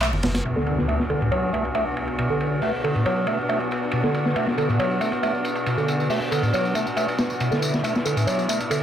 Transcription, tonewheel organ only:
0.01 0.11 A3 medium
0.45 0.55 B2 medium
0.56 0.87 D3 medium
0.88 0.98 A3 medium
1.10 1.21 D3 medium
1.21 1.31 A2 loud
1.32 1.52 F#3 medium
1.53 1.64 A3 medium
1.75 1.85 A3 medium
2.19 2.29 B2 medium
2.30 2.61 D3 medium
2.62 2.72 A3 medium
2.84 2.95 D3 medium
2.96 3.05 A2 loud
3.06 3.27 F#3 medium
3.28 3.38 A3 medium
3.49 3.59 A3 medium
3.93 4.03 B2 medium
4.04 4.35 D3 medium
4.36 4.46 A3 medium
4.58 4.69 D3 medium
4.69 4.79 A2 loud
4.79 5.00 F#3 medium
5.01 5.12 A3 medium
5.23 5.33 A3 medium
5.66 5.77 B2 medium
5.78 6.09 D3 medium
6.10 6.20 A3 medium
6.31 6.42 D3 medium
6.43 6.53 A2 loud
6.53 6.74 F#3 medium
6.75 6.86 A3 medium
6.97 7.07 A3 medium
7.40 7.51 B2 medium
7.51 7.83 D3 medium
7.84 7.94 A3 medium
8.05 8.16 D3 medium
8.17 8.27 A2 medium
8.27 8.48 F#3 medium
8.49 8.60 A3 medium
8.71 8.82 D3 medium

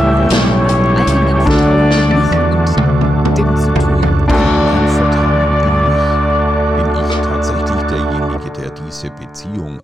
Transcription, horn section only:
0.00 0.31 G4 medium
0.00 0.31 C#5 medium
0.00 0.31 E5 medium
0.32 1.44 E4 medium
0.32 1.44 G4 medium
0.32 1.48 C#5 medium
1.48 3.22 F#4 medium
1.48 3.21 A4 medium
1.48 3.25 D5 medium
4.31 8.38 D5 medium

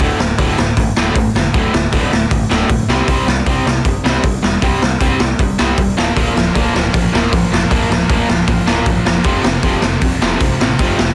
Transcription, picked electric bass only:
0.00 0.12 D1 loud
0.20 0.32 D1 medium
0.39 0.51 D1 medium
0.59 0.71 D1 medium
0.77 0.90 A1 loud
0.97 1.09 D1 medium
1.15 1.28 A1 medium
1.35 1.48 F1 medium
1.54 1.67 D1 medium
1.73 1.86 D1 medium
1.93 2.05 D1 medium
2.13 2.25 D1 medium
2.31 2.44 A1 medium
2.50 2.63 D1 loud
2.70 2.82 A#1 medium
2.88 3.01 C2 medium
3.08 3.20 C2 loud
3.27 3.40 C2 medium
3.46 3.59 C2 medium
3.66 3.79 C2 loud
3.85 3.98 G1 medium
4.05 4.17 C2 medium
4.24 4.36 G1 medium
4.43 4.56 E1 medium
4.62 4.75 C2 loud
4.82 4.95 C2 medium
5.01 5.13 C2 medium
5.21 5.33 C2 medium
5.39 5.52 G1 medium
5.60 5.72 C2 medium
5.78 5.90 E1 medium
5.98 6.10 D1 medium
6.17 6.29 D1 medium
6.37 6.49 D1 medium
6.56 6.68 D1 medium
6.75 6.88 D1 medium
6.94 7.06 A1 medium
7.13 7.26 D1 medium
7.32 7.45 A1 medium
7.51 7.64 F1 medium
7.71 7.83 D1 loud
7.90 8.03 D1 medium
8.09 8.22 D1 medium
8.29 8.41 D1 medium
8.47 8.60 A1 loud
8.67 8.79 D1 medium
8.86 8.99 A1 medium
9.06 9.18 F1 medium
9.25 9.37 F1 loud
9.45 9.57 F1 medium
9.63 9.76 F1 medium
9.83 9.96 F1 medium
10.02 10.14 C2 loud
10.22 10.35 F1 medium
10.41 10.53 C2 medium
10.60 10.73 A1 medium
10.79 10.92 F1 loud
10.99 11.12 F1 medium

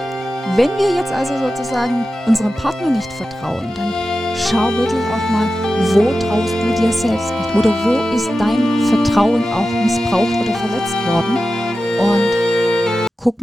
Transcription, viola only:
0.00 2.35 G4 soft
3.67 7.16 A3 medium
7.14 7.52 C4 medium
7.53 7.93 G3 medium
7.92 8.31 A3 medium
8.30 9.41 A#3 medium
9.43 10.57 A#3 medium
10.55 11.80 G3 medium
11.78 13.07 F3 medium

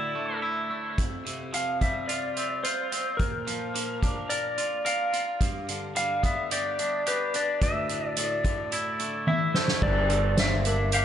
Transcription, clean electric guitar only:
0.00 0.15 D2 soft
0.00 0.71 A2 soft
0.00 0.98 D3 soft
0.00 0.41 E4 soft
0.15 0.69 A3 soft
0.42 0.98 E4 soft
0.70 0.98 A3 soft
0.98 2.37 F2 soft
1.25 2.64 C3 soft
1.53 2.92 F3 soft
1.81 3.20 G3 soft
2.09 2.63 F4 soft
2.37 2.91 C4 soft
2.65 3.20 F4 soft
2.92 3.20 C4 soft
3.20 4.58 A#2 soft
3.47 4.85 F3 soft
3.74 5.13 A#3 soft
4.03 6.22 D4 soft
4.30 4.84 A#4 soft
4.58 5.11 F4 soft
4.85 5.41 A#4 soft
5.13 5.41 F4 soft
5.41 6.79 G2 soft
5.69 7.07 D3 soft
5.95 7.34 G3 soft
6.23 7.61 B3 soft
6.52 7.05 G4 soft
6.79 7.34 D4 soft
7.07 7.62 G4 soft
7.34 8.76 D4 soft
7.62 9.00 D2 soft
7.90 8.16 A2 soft
8.18 9.55 A2 soft
8.45 9.82 D3 soft
8.73 9.26 E4 soft
9.00 9.54 A3 soft
9.28 9.82 E4 soft
9.55 9.83 A3 soft
9.83 11.04 G2 medium
10.10 11.04 D3 soft
10.38 11.04 A#3 soft
10.66 11.04 D4 soft
10.93 11.04 G4 medium

